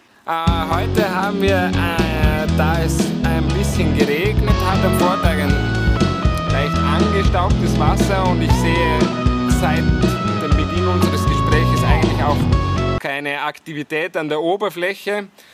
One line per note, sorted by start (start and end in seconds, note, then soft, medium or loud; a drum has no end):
0.47 0.58 F#1 medium
0.47 1.71 F#3 medium
0.47 1.71 A3 medium
0.47 1.72 C#4 medium
0.47 1.71 F#4 medium
0.47 kick medium
0.47 ride medium
0.71 0.94 F#1 medium
0.71 ride medium
0.97 snare loud
0.97 ride medium
1.23 ride medium
1.47 1.59 F#2 medium
1.47 ride medium
1.72 1.84 F#1 medium
1.72 1.95 F#3 medium
1.72 1.96 A3 medium
1.72 1.96 C#4 medium
1.72 1.96 F#4 medium
1.72 ride medium
1.97 2.21 B1 medium
1.97 2.20 F#3 medium
1.97 2.21 A3 medium
1.97 2.22 C#4 medium
1.97 2.22 F#4 medium
1.97 snare loud
1.97 ride medium
2.20 2.34 E1 medium
2.20 3.46 E3 medium
2.20 3.46 G#3 medium
2.20 3.47 B3 medium
2.20 3.47 E4 medium
2.20 kick medium
2.20 ride medium
2.37 snare soft
2.48 2.73 E2 medium
2.48 ride medium
2.73 2.96 C#2 medium
2.73 ride medium
2.99 snare medium
2.99 ride medium
3.23 3.69 C#2 medium
3.23 ride medium
3.47 3.71 E3 medium
3.47 3.72 G#3 medium
3.47 3.72 B3 medium
3.47 3.71 E4 medium
3.47 ride medium
3.72 3.96 E1 medium
3.72 4.23 E3 medium
3.72 4.22 G#3 medium
3.72 4.22 B3 medium
3.72 4.21 E4 medium
3.72 ride medium
4.00 snare loud
4.00 ride medium
4.24 4.47 B1 medium
4.24 ride soft
4.37 kick medium
4.48 4.72 F#1 medium
4.48 5.23 F#3 medium
4.48 4.74 C#5 medium
4.48 kick loud
4.48 crash medium
4.72 4.96 F#1 medium
4.72 5.48 A3 medium
4.72 4.99 E5 medium
4.72 snare soft
4.72 ride medium
4.99 5.99 C#4 medium
4.99 5.23 D#5 medium
4.99 snare medium
4.99 ride medium
5.24 5.51 F#2 loud
5.24 6.24 F#3 medium
5.24 5.47 F#5 medium
5.24 kick medium
5.24 ride medium
5.38 snare soft
5.48 5.95 A1 medium
5.48 6.24 A3 medium
5.48 5.96 F#5 medium
5.48 kick medium
5.48 ride medium
5.75 6.24 F#4 medium
5.75 ride medium
5.87 kick medium
5.97 6.10 F#1 medium
5.97 6.25 C#4 medium
5.97 6.21 E5 medium
5.97 ride medium
6.01 snare loud
6.23 6.36 E1 medium
6.23 6.49 E3 medium
6.23 6.48 D#5 medium
6.23 kick loud
6.23 snare soft
6.23 ride medium
6.48 6.60 G#1 medium
6.48 7.24 E3 medium
6.48 6.98 E5 medium
6.48 ride medium
6.74 7.20 E2 medium
6.74 7.49 G#3 medium
6.74 ride medium
6.98 7.98 B3 medium
6.98 7.20 D#5 medium
6.98 snare loud
6.98 ride medium
7.25 7.48 E1 medium
7.25 8.49 E3 medium
7.25 kick medium
7.25 ride medium
7.50 8.21 B1 loud
7.50 8.50 G#3 medium
7.50 kick medium
7.50 ride medium
7.64 snare soft
7.75 8.24 E4 medium
7.75 ride medium
7.88 kick medium
7.99 8.50 B3 medium
7.99 snare loud
7.99 ride medium
8.25 8.48 A#1 medium
8.25 8.50 E4 medium
8.25 snare soft
8.25 ride medium
8.50 8.73 B1 loud
8.50 9.24 B2 medium
8.50 9.01 B4 medium
8.50 kick loud
8.50 ride medium
8.75 8.98 B1 medium
8.75 9.50 F#3 medium
8.75 ride medium
8.99 9.99 B3 medium
8.99 9.05 D#5 medium
8.99 snare medium
8.99 ride medium
9.05 9.13 E5 medium
9.13 9.51 D#5 medium
9.25 10.50 B2 medium
9.25 9.52 B2 loud
9.25 kick medium
9.25 ride medium
9.48 9.97 D#2 medium
9.48 10.74 F#3 medium
9.48 10.01 F#5 medium
9.48 kick medium
9.48 ride medium
9.75 10.24 D#4 medium
9.75 ride medium
9.89 kick medium
10.00 10.11 B1 medium
10.00 10.50 B3 medium
10.00 10.39 E5 medium
10.00 snare loud
10.00 ride medium
10.25 10.36 G#2 medium
10.25 10.50 D#4 medium
10.25 snare soft
10.25 ride medium
10.39 10.51 D#5 medium
10.50 10.63 F#1 medium
10.50 11.51 F#2 medium
10.50 11.02 D#5 medium
10.50 kick loud
10.50 ride medium
10.75 11.22 F#2 medium
10.75 11.50 F#3 medium
10.75 ride medium
11.01 11.51 A3 medium
11.01 11.98 C#5 medium
11.01 snare loud
11.01 ride medium
11.26 11.49 A1 medium
11.26 11.50 C#3 medium
11.26 kick medium
11.26 ride medium
11.51 11.74 B1 medium
11.51 12.51 B2 medium
11.51 kick medium
11.51 ride medium
11.76 11.98 A1 medium
11.76 12.25 D#4 medium
11.76 ride medium
11.90 kick medium
12.01 12.24 G#1 medium
12.01 12.52 B3 medium
12.01 snare loud
12.01 ride medium
12.26 12.49 F#1 medium
12.26 12.51 D#4 medium
12.26 snare medium
12.40 floor tom medium
12.51 12.75 F#1 medium
12.51 12.98 F#2 medium
12.51 12.77 C#5 medium
12.51 kick loud
12.51 ride medium
12.76 12.98 F#1 medium
12.76 12.98 F#3 medium
12.76 12.98 E5 medium
12.76 ride medium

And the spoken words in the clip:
Äh, heute haben wir, äh, da es ein bisschen geregnet hat, am Vortag ein leicht angestaubtes Wasser und ich sehe seit dem Beginn unseres Gesprächs eigentlich auch keine Aktivität an der Oberfläche.